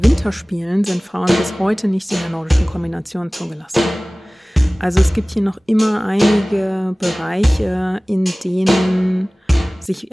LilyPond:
\new DrumStaff \with { instrumentName = "Drums" } \drummode { \time 12/8 \tempo 4. = 49 <hh bd>4 hh8 <hh sn>4 <hh sn>8 <hh bd>4 hh8 <hh sn>4 <hh bd>8 | <hh bd>4 hh8 <hh sn>4 <hh sn>8 <hh bd>4 hh8 <hh sn>4 <hh bd sn>8 | }